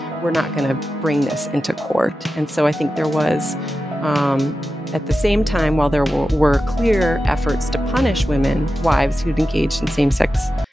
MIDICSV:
0, 0, Header, 1, 5, 480
1, 0, Start_track
1, 0, Key_signature, 4, "major"
1, 0, Tempo, 476190
1, 1308, Time_signature, 4, 2, 24, 8
1, 10729, End_track
2, 0, Start_track
2, 0, Title_t, "Felt piano"
2, 0, Program_c, 0, 0
2, 116, Note_on_c, 0, 76, 76
2, 341, Note_off_c, 0, 76, 0
2, 1308, Note_on_c, 0, 75, 119
2, 1760, Note_off_c, 0, 75, 0
2, 1788, Note_on_c, 0, 76, 72
2, 2708, Note_off_c, 0, 76, 0
2, 2752, Note_on_c, 0, 78, 82
2, 2979, Note_off_c, 0, 78, 0
2, 2984, Note_on_c, 0, 76, 79
2, 3214, Note_off_c, 0, 76, 0
2, 3225, Note_on_c, 0, 78, 107
2, 3907, Note_off_c, 0, 78, 0
2, 3945, Note_on_c, 0, 76, 84
2, 4627, Note_off_c, 0, 76, 0
2, 5151, Note_on_c, 0, 75, 98
2, 5601, Note_off_c, 0, 75, 0
2, 5634, Note_on_c, 0, 76, 78
2, 6551, Note_off_c, 0, 76, 0
2, 6589, Note_on_c, 0, 78, 76
2, 6817, Note_off_c, 0, 78, 0
2, 6826, Note_on_c, 0, 76, 75
2, 7056, Note_off_c, 0, 76, 0
2, 7069, Note_on_c, 0, 78, 117
2, 7748, Note_off_c, 0, 78, 0
2, 7796, Note_on_c, 0, 76, 78
2, 8021, Note_off_c, 0, 76, 0
2, 8989, Note_on_c, 0, 75, 121
2, 9440, Note_off_c, 0, 75, 0
2, 9468, Note_on_c, 0, 76, 73
2, 10388, Note_off_c, 0, 76, 0
2, 10433, Note_on_c, 0, 78, 84
2, 10659, Note_off_c, 0, 78, 0
2, 10664, Note_on_c, 0, 76, 78
2, 10729, Note_off_c, 0, 76, 0
2, 10729, End_track
3, 0, Start_track
3, 0, Title_t, "Ambient pad"
3, 0, Program_c, 1, 92
3, 0, Note_on_c, 1, 51, 79
3, 0, Note_on_c, 1, 52, 90
3, 0, Note_on_c, 1, 56, 75
3, 0, Note_on_c, 1, 59, 73
3, 1268, Note_off_c, 1, 52, 0
3, 1270, Note_off_c, 1, 51, 0
3, 1270, Note_off_c, 1, 56, 0
3, 1270, Note_off_c, 1, 59, 0
3, 1307, Note_on_c, 1, 49, 77
3, 1308, Note_on_c, 1, 52, 86
3, 1308, Note_on_c, 1, 54, 76
3, 1308, Note_on_c, 1, 57, 74
3, 5110, Note_off_c, 1, 49, 0
3, 5110, Note_off_c, 1, 54, 0
3, 5110, Note_off_c, 1, 57, 0
3, 5148, Note_on_c, 1, 51, 81
3, 5148, Note_on_c, 1, 56, 73
3, 5148, Note_on_c, 1, 59, 73
3, 8950, Note_off_c, 1, 51, 0
3, 8950, Note_off_c, 1, 56, 0
3, 8950, Note_off_c, 1, 59, 0
3, 8988, Note_on_c, 1, 49, 82
3, 8988, Note_on_c, 1, 54, 72
3, 8988, Note_on_c, 1, 57, 72
3, 10729, Note_off_c, 1, 49, 0
3, 10729, Note_off_c, 1, 52, 0
3, 10729, Note_off_c, 1, 54, 0
3, 10729, Note_off_c, 1, 57, 0
3, 10729, End_track
4, 0, Start_track
4, 0, Title_t, "808-style bass"
4, 0, Program_c, 2, 38
4, 5149, Note_on_c, 2, 28, 110
4, 6308, Note_off_c, 2, 28, 0
4, 6346, Note_on_c, 2, 28, 104
4, 6578, Note_off_c, 2, 28, 0
4, 6587, Note_on_c, 2, 28, 105
4, 7279, Note_off_c, 2, 28, 0
4, 7309, Note_on_c, 2, 28, 102
4, 8029, Note_on_c, 2, 40, 96
4, 8044, Note_off_c, 2, 28, 0
4, 8149, Note_on_c, 2, 28, 99
4, 8164, Note_off_c, 2, 40, 0
4, 8260, Note_off_c, 2, 28, 0
4, 8266, Note_on_c, 2, 28, 102
4, 8959, Note_off_c, 2, 28, 0
4, 8988, Note_on_c, 2, 28, 114
4, 10148, Note_off_c, 2, 28, 0
4, 10186, Note_on_c, 2, 28, 100
4, 10418, Note_off_c, 2, 28, 0
4, 10427, Note_on_c, 2, 28, 102
4, 10668, Note_on_c, 2, 35, 94
4, 10684, Note_off_c, 2, 28, 0
4, 10729, Note_off_c, 2, 35, 0
4, 10729, End_track
5, 0, Start_track
5, 0, Title_t, "Drums"
5, 350, Note_on_c, 9, 38, 121
5, 351, Note_on_c, 9, 42, 80
5, 451, Note_off_c, 9, 38, 0
5, 452, Note_off_c, 9, 42, 0
5, 589, Note_on_c, 9, 42, 74
5, 690, Note_off_c, 9, 42, 0
5, 828, Note_on_c, 9, 42, 74
5, 929, Note_off_c, 9, 42, 0
5, 1069, Note_on_c, 9, 42, 39
5, 1149, Note_off_c, 9, 42, 0
5, 1149, Note_on_c, 9, 42, 54
5, 1229, Note_off_c, 9, 42, 0
5, 1229, Note_on_c, 9, 42, 71
5, 1308, Note_off_c, 9, 42, 0
5, 1308, Note_on_c, 9, 42, 71
5, 1409, Note_off_c, 9, 42, 0
5, 1792, Note_on_c, 9, 42, 80
5, 1893, Note_off_c, 9, 42, 0
5, 2270, Note_on_c, 9, 38, 114
5, 2271, Note_on_c, 9, 42, 82
5, 2371, Note_off_c, 9, 38, 0
5, 2372, Note_off_c, 9, 42, 0
5, 2510, Note_on_c, 9, 42, 72
5, 2610, Note_off_c, 9, 42, 0
5, 2748, Note_on_c, 9, 42, 77
5, 2849, Note_off_c, 9, 42, 0
5, 2989, Note_on_c, 9, 42, 41
5, 3068, Note_off_c, 9, 42, 0
5, 3068, Note_on_c, 9, 42, 56
5, 3149, Note_off_c, 9, 42, 0
5, 3149, Note_on_c, 9, 42, 70
5, 3228, Note_off_c, 9, 42, 0
5, 3228, Note_on_c, 9, 42, 75
5, 3329, Note_off_c, 9, 42, 0
5, 3711, Note_on_c, 9, 42, 83
5, 3812, Note_off_c, 9, 42, 0
5, 4190, Note_on_c, 9, 38, 118
5, 4191, Note_on_c, 9, 42, 77
5, 4291, Note_off_c, 9, 38, 0
5, 4292, Note_off_c, 9, 42, 0
5, 4429, Note_on_c, 9, 42, 72
5, 4530, Note_off_c, 9, 42, 0
5, 4667, Note_on_c, 9, 42, 75
5, 4768, Note_off_c, 9, 42, 0
5, 4909, Note_on_c, 9, 42, 65
5, 5010, Note_off_c, 9, 42, 0
5, 5148, Note_on_c, 9, 42, 72
5, 5149, Note_on_c, 9, 36, 119
5, 5249, Note_off_c, 9, 36, 0
5, 5249, Note_off_c, 9, 42, 0
5, 5632, Note_on_c, 9, 42, 80
5, 5733, Note_off_c, 9, 42, 0
5, 6110, Note_on_c, 9, 38, 117
5, 6111, Note_on_c, 9, 42, 79
5, 6211, Note_off_c, 9, 38, 0
5, 6212, Note_off_c, 9, 42, 0
5, 6346, Note_on_c, 9, 36, 86
5, 6349, Note_on_c, 9, 42, 72
5, 6447, Note_off_c, 9, 36, 0
5, 6450, Note_off_c, 9, 42, 0
5, 6587, Note_on_c, 9, 36, 100
5, 6588, Note_on_c, 9, 42, 76
5, 6688, Note_off_c, 9, 36, 0
5, 6689, Note_off_c, 9, 42, 0
5, 6829, Note_on_c, 9, 42, 39
5, 6910, Note_off_c, 9, 42, 0
5, 6910, Note_on_c, 9, 42, 54
5, 6989, Note_off_c, 9, 42, 0
5, 6989, Note_on_c, 9, 42, 66
5, 7069, Note_off_c, 9, 42, 0
5, 7069, Note_on_c, 9, 42, 75
5, 7170, Note_off_c, 9, 42, 0
5, 7309, Note_on_c, 9, 36, 100
5, 7410, Note_off_c, 9, 36, 0
5, 7552, Note_on_c, 9, 42, 83
5, 7653, Note_off_c, 9, 42, 0
5, 8030, Note_on_c, 9, 38, 119
5, 8031, Note_on_c, 9, 42, 84
5, 8131, Note_off_c, 9, 38, 0
5, 8132, Note_off_c, 9, 42, 0
5, 8266, Note_on_c, 9, 36, 90
5, 8269, Note_on_c, 9, 42, 75
5, 8367, Note_off_c, 9, 36, 0
5, 8370, Note_off_c, 9, 42, 0
5, 8508, Note_on_c, 9, 42, 72
5, 8609, Note_off_c, 9, 42, 0
5, 8749, Note_on_c, 9, 42, 40
5, 8829, Note_off_c, 9, 42, 0
5, 8829, Note_on_c, 9, 42, 54
5, 8909, Note_off_c, 9, 42, 0
5, 8909, Note_on_c, 9, 42, 69
5, 8988, Note_off_c, 9, 42, 0
5, 8988, Note_on_c, 9, 42, 76
5, 8989, Note_on_c, 9, 36, 123
5, 9089, Note_off_c, 9, 36, 0
5, 9089, Note_off_c, 9, 42, 0
5, 9472, Note_on_c, 9, 42, 82
5, 9572, Note_off_c, 9, 42, 0
5, 9950, Note_on_c, 9, 38, 116
5, 9951, Note_on_c, 9, 42, 80
5, 10051, Note_off_c, 9, 38, 0
5, 10052, Note_off_c, 9, 42, 0
5, 10186, Note_on_c, 9, 36, 90
5, 10189, Note_on_c, 9, 42, 75
5, 10287, Note_off_c, 9, 36, 0
5, 10290, Note_off_c, 9, 42, 0
5, 10427, Note_on_c, 9, 36, 96
5, 10428, Note_on_c, 9, 42, 74
5, 10528, Note_off_c, 9, 36, 0
5, 10529, Note_off_c, 9, 42, 0
5, 10669, Note_on_c, 9, 42, 41
5, 10729, Note_off_c, 9, 42, 0
5, 10729, End_track
0, 0, End_of_file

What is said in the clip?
We're not going to bring this into court. And so I think there was, um, at the same time, while there were, were clear efforts to punish women, wives who'd engaged in same sex